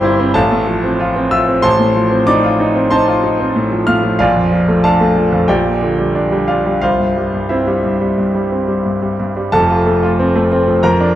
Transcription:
Already playing: G1 G2 G3 C4 E4 G4 A#4 C5 G5 A#5 C6
0.04 E4
0.20 C4
0.34 A1 A4 F5 A5
0.51 A2
0.67 F3
0.84 C4
1.00 F4
1.16 C4
1.31 F4 E5 E6
1.48 C4
1.62 A1 C5 A5 C6
1.79 A2
1.96 F3
2.11 C4
2.27 D#4 D5 D6
2.44 F4
2.60 D#4
2.76 C4
2.90 D#4 C5 A5 C6
3.08 F4
3.24 D#4
3.40 C4
3.56 A2
3.72 F3
3.87 A2 F5 F6
4.04 F3
4.19 A#1 F4 D5 F5
4.36 F2
4.52 F3
4.68 A3
4.84 D4 A4 F5 A5
5.01 A3
5.16 F3
5.32 F2
5.48 A#1 G4 D5 G5
5.66 A#2
5.82 D3
5.99 G3
6.15 D4
6.32 G3
6.48 D4 F4 F5
6.66 G3
6.82 C2 F4 C5 F5
7.00 G2
7.17 G3
7.33 G2
7.49 C4 E4 C5 E5
7.67 G3
7.84 G2
8.01 G3
8.18 G2
8.35 G3
8.51 C4
8.68 G3
8.85 G2
9.02 G3
9.20 G2
9.36 G3
9.52 F1 F2 A4 A5
9.70 F4
9.87 A3
10.03 F4
10.19 C4
10.36 A3
10.52 C4
10.68 F3
10.83 F2 A#4 A#5
11.00 D4

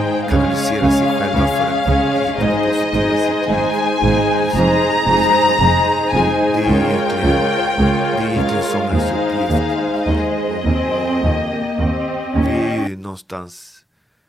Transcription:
Already playing: G#3 D#4 G#4 C5 G5
0.28 C#2 C#3 G#3 C#4 G#4 C#5 F5
0.81 C#2 C#3 G#3 C#4 G#4 C#5
1.34 C#2 C#3 G#3 C#4 G#4 C#5
1.86 C#2 C#3 G#3 C#4 G#4 C#5
2.37 G#1 G#2 G#3 D#4 G#4 C5 D#5
2.92 G#1 G#2 G#3 D#4 G#4 C5
3.48 G#1 G#2 G#3 D#4 G#4 C5 G#5
4.02 G#1 G#2 G#3 D#4 G#4 C5
4.54 F1 F2 G#3 D#4 G#4 C5 A#5
5.06 F1 F2 G#3 D#4 G#4 C5
5.60 F1 F2 G#3 D#4 G#4 C5
6.13 F1 F2 G#3 D#4 G#4 C5 G#5
6.67 C#2 G#3 F4 A#4 C#5 G5
7.21 C#2 G#3 F4 A#4 C#5
7.77 C#2 G#3 F4 A#4 C#5
8.35 C#2 G#3 F4 A#4 C#5 F5
8.92 D#2 G#3 D#4 G#4 C5 F5
9.49 D#2 G#3 D#4 G#4 C5
10.06 D#2 G#3 G#4 C5 D#5
10.65 D#2 C4 G#4 C5
11.23 D#2 A#3 G4 D#5
11.78 D#2 C4 G4 D#5
12.33 D#2 C#4 G4 D#5

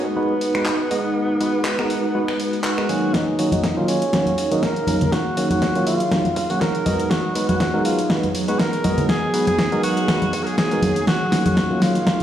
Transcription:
Already playing: G#3 D#4 F#4 G#4 B4 C#5 F#5
0.05 B3
0.16 G#3 B3 D#4 F#4 B4
0.41 open hi-hat
0.55 G#3 B3 D#4 F#4 B4, finger snap
0.66 clap
0.91 G#3 B3 D#4 F#4 D#5, open hi-hat
1.40 G#3 B3 D#4 F#4 B4, open hi-hat
1.65 clap
1.79 G#3 B3 D#4 F#4 A#4, finger snap
1.90 open hi-hat
2.15 G#3 B3 D#4 F#4 B4
2.28 finger snap
2.40 open hi-hat
2.53 open hi-hat
2.64 F#4, clap
2.78 G#3 B3 D#4 F#4 A#4, finger snap
2.89 D#3 F#3 A#3 C#4 G#4, open hi-hat
3.14 F#3 A#3 D#4 C#5, kick, snare, closed hi-hat
3.27 G#4
3.39 D#3 F#3 A#3 C#4 F#4, open hi-hat
3.49 D#4 F5, closed hi-hat, high conga
3.64 kick, snare, closed hi-hat
3.77 D#3 F#3 A#3 C#4 F4
3.88 C#4, open hi-hat
3.98 C#5
4.02 closed hi-hat
4.13 D#3 F#3 A#3 C#4 F#4, kick, snare, closed hi-hat
4.26 closed hi-hat, high conga
4.38 open hi-hat
4.51 D#3 F#3 A#3 C#4 D#4 F#4, closed hi-hat
4.63 A#4, kick, snare, closed hi-hat
4.76 closed hi-hat
4.87 D#3 F#3 A#3 C#4 A#4, open hi-hat, high conga
5.01 closed hi-hat, low conga
5.12 F#4, kick, snare, closed hi-hat
5.37 D#3 F#3 A#3 C#4 F#4, open hi-hat
5.50 F#4, closed hi-hat, high conga
5.62 kick, snare, closed hi-hat
5.75 D#3 F#3 A#3 C#4 F4, closed hi-hat
5.87 F4, open hi-hat
6.00 closed hi-hat
6.11 D#3 F#3 A#3 C#4 F#4, kick, snare, closed hi-hat
6.25 closed hi-hat, high conga
6.36 kick, open hi-hat
6.50 D#3 F#3 A#3 C#4 F#4, open hi-hat
6.61 A#4, kick, snare, closed hi-hat
6.75 closed hi-hat
6.86 G#3 B3 D#4 F#4 D#5, open hi-hat, high conga
6.99 closed hi-hat
7.11 B3 F#4 G#4 D#5, kick, snare, closed hi-hat
7.35 G#3 B3 D#4 F#4 B4, open hi-hat
7.49 F#4, closed hi-hat, high conga
7.60 kick, snare, closed hi-hat
7.74 G#3 B3 D#4 F#4 A#4
7.85 F4, open hi-hat
7.99 closed hi-hat
8.10 G#3 B3 D#4 F#4 B4, kick, snare, closed hi-hat
8.23 closed hi-hat, high conga
8.35 open hi-hat
8.48 G#3 B3 D#4 F#4 B4, closed hi-hat
8.59 A#4, kick, snare, closed hi-hat
8.73 closed hi-hat
8.84 G#3 B3 D#4 F#4 D#5, open hi-hat, high conga
8.98 closed hi-hat, low conga
9.09 G#4 F5, kick, snare, closed hi-hat
9.34 G#3 B3 D#4 F#4 B4, open hi-hat
9.47 G#4, closed hi-hat, high conga
9.59 kick, snare, closed hi-hat
9.72 G#3 B3 D#4 F#4 A#4, closed hi-hat
9.83 F#4, open hi-hat
9.97 closed hi-hat
10.08 G#3 B3 D#4 F#4 B4, kick, snare, closed hi-hat
10.22 closed hi-hat, high conga
10.33 kick, open hi-hat
10.43 G#4 A#4, open hi-hat
10.58 G#4, kick, snare, closed hi-hat
10.71 G#3 B3 D#4 F#4 A#4, closed hi-hat
10.82 D#3 F#3 A#3 C#4 G#4, open hi-hat, high conga
10.96 closed hi-hat
11.07 C#4 D#4 F#4 A#4 D#5, kick, snare, closed hi-hat
11.28 F5
11.32 D#3 F#3 A#3 C#4 F#4, snare, open hi-hat
11.46 F#4, closed hi-hat, high conga
11.57 kick, snare, closed hi-hat
11.71 D#3 F#3 A#3 C#4 F4
11.82 F4, snare, open hi-hat
11.95 closed hi-hat
12.07 kick, snare, closed hi-hat

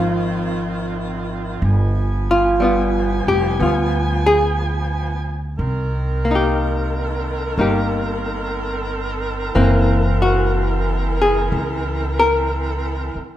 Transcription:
Already playing: G#1 D#3 F3 C4 D#4 F4
1.62 G1 F3 B3 G#5
2.31 F4
2.60 G3 B3 F4
3.27 F1 G4
3.60 D2 B3 F4
4.26 G#4
5.58 C2 D#3 C4 A#4
6.25 A#3
6.31 D#4
6.35 G4
7.58 G1 A#3 D#4 G4
9.52 F#1 E3 A#3 C4
10.22 F#4
11.22 G#4
11.52 C#2
12.19 A#4
13.16 muted upright bass stroke

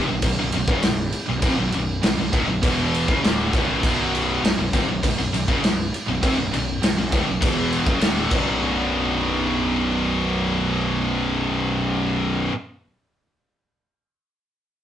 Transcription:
0.08 B0 B1 F#2
0.22 B0 B1 F#2, kick, crash
0.39 B0 B1 F#2
0.52 B0 B1 F#2, crash
0.67 F#1 F#2 C#3, kick
0.83 B0 B1 F#2, snare, crash
1.12 crash
1.26 B0 B1 F#2
1.42 F1 F2 C3, kick, crash
1.58 B0 B1 F#2
1.72 B0 B1 F#2, crash
2.03 B0 B1 F#2, snare, crash
2.17 B0 B1 F#2
2.32 D1 D2 A2, kick, crash
2.47 B0 B1 F#2
2.62 E1 E2 B2 E3, kick, crash
2.94 crash
3.08 F#1 F#2 C#3, kick
3.22 D1 D2 A2 D3, snare, crash
3.53 B0 B1 F#2 B2, kick, crash
3.83 B0 B1 F#2 B2, kick, crash
4.15 crash
4.43 B0 B1 F#2, snare, crash
4.58 B0 B1 F#2
4.73 F1 F2 C3, kick, crash
4.88 B0 B1 F#2
5.03 B0 B1 F#2, kick, crash
5.19 B0 B1 F#2
5.33 B0 B1 F#2, crash
5.48 F#1 F#2 C#3, kick
5.63 B0 B1 F#2, snare, crash
5.94 crash
6.08 B0 B1 F#2
6.23 F1 F2 C3, kick, crash
6.37 B0 B1 F#2
6.53 B0 B1 F#2, crash
6.83 B0 B1 F#2, snare, crash
6.97 B0 B1 F#2
7.12 D1 D2 A2, kick, crash
7.26 B0 B1 F#2
7.41 E1 E2 B2 E3, kick, crash
7.72 crash
7.86 F#1 F#2 C#3, kick
8.00 D1 D2 A2 D3, snare, crash
8.31 B0 B1 F#2 B2 F#3 D4, kick, crash

